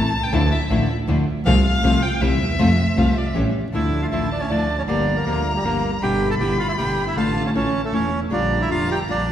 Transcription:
Already playing: E3 A3 C4 E4 A5
0.13 C2
0.23 G5
0.32 D2 D3 F3 A3 D4 E4 A5
0.51 E5
0.69 A1 D3 F3 A3 D4 E4
1.08 D2 D3 F3 A3 D4 E4
1.46 C2 C3 F3 A3 C4 F4 F5
1.65 F5
1.83 C2 C3 F3 A3 C4 F4
2.02 G5
2.20 C2 C3 E3 G3 C4 E4 E5
2.40 D#2
2.58 F2 C3 F3 A3 C4 F4
2.96 C2 C3 F3 A3 C4 F4 F5
3.08 E5
3.17 D5
3.26 E5
3.34 A1 E3 G3 A3 C#4 E4 G4
3.72 D2 D3 F3 A3 D4 E4 E5 A5
4.02 F4 F5
4.11 A1 D3 F3 A3 D4 E4 E5
4.32 D4 D5
4.40 C#4 C#5
4.49 D2 D3 F3 A3 D4 E4 D5
4.78 C#4 C#5
4.87 G1 D3 F3 G3 A#3 D4 F4 G4 D5 A#5
5.16 A#3 A#4
5.26 D2 D3 F3 G3 A#3 D4 F4 G4 A#4
5.55 G3 G4
5.63 G1 D3 F3 G3 A#3 D4 F4 G4 A#4
6.02 G1 B2 D3 G3 B3 D4 E4 G4 G5 B5
6.30 A4 A5
6.40 G1 B2 D3 G3 B3 D4 E4 G4 G5
6.58 F4 F5
6.68 E4 E5
6.78 G1 B2 D3 G3 B3 D4 E4 G4 G5
7.07 E4 E5
7.16 A1 D3 A3 D4 F4 F5 A5
7.46 C#4 C#5
7.54 A1 E3 A3 C#4 E4 C#5 A5
7.84 A3 A4
7.92 E1 E3 A3 C#4 E4 C#5
8.30 A#1 D3 G3 A#3 D4 F4 G4 D5 A#5
8.61 E4 E5
8.69 F1 D3 G3 A#3 D4 F4 G4 F5
8.91 G4 G5
9.08 A#1 D3 G3 A#3 D4 F4 G4 D5

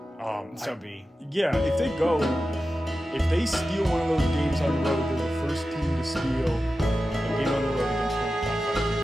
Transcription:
Already playing: B1 B2 F#3 C#4 D#4 B4
0.35 A4
1.52 E2 E3 G#3 E4 B4 C#5 D#5, kick, ride
1.86 E2 B4, ride
2.04 G#3 D#4 E4 B4
2.19 G#3 B3 E4 B4 D#5, cross-stick, ride
2.53 D#5, ride
2.86 E5, ride
3.19 E2 E5, ride
3.52 E2 D#5, cross-stick, ride
3.85 F#5, kick, ride
4.18 E2 E3 G#3 B3 E4 B4 E5, kick, ride
4.50 E2 D#5, ride
4.66 G#3 D#4 E4 B4
4.82 G#3 E4 G#4 D#5, cross-stick, ride
5.17 B4, ride
5.49 ride
5.81 E2, ride
6.14 A#1, cross-stick, ride
6.46 kick, ride
6.79 A1 A2 A3 E4 G#4 C#5 E5, kick, ride
7.11 A1 E5, ride
7.29 A3 E4 G#4 D#5
7.44 A3 E4 G#4 C#5, cross-stick, ride
7.77 F#5, ride
8.09 ride
8.42 A1 E5, ride
8.75 A1, cross-stick, ride

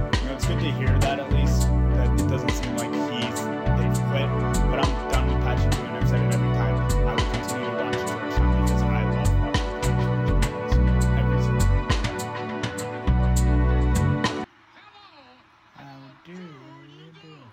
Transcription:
Already playing: A3 D4 F#4 B4
0.13 kick, cross-stick
0.42 B1, mid tom, cabasa
0.87 F#1
1.01 mid tom, cabasa
1.31 B1
1.60 cabasa
2.18 F#1, cabasa
2.48 kick, cross-stick
2.63 mid tom
2.78 cabasa
3.22 mid tom
3.36 cabasa
3.66 B1
3.95 cabasa
4.54 F#1, cabasa
4.83 kick, cross-stick
5.13 B1, mid tom, cabasa
5.57 F#1
5.72 mid tom, cabasa
6.01 B1
6.32 cabasa
6.89 F#1, cabasa
7.18 kick, cross-stick
7.34 mid tom
7.48 cabasa
7.93 mid tom
8.07 cabasa
8.37 B1
8.67 cabasa
9.25 F#1, cabasa
9.54 kick, cross-stick
9.82 B1, mid tom, cabasa
10.28 F#1
10.42 mid tom, cabasa
10.72 B1
11.01 cabasa
11.60 F#1, cabasa
11.90 kick, cross-stick
12.04 mid tom
12.19 cabasa
12.63 mid tom
12.78 cabasa
13.07 B1
13.37 cabasa
13.95 F#1, cabasa
14.24 cross-stick, mid tom

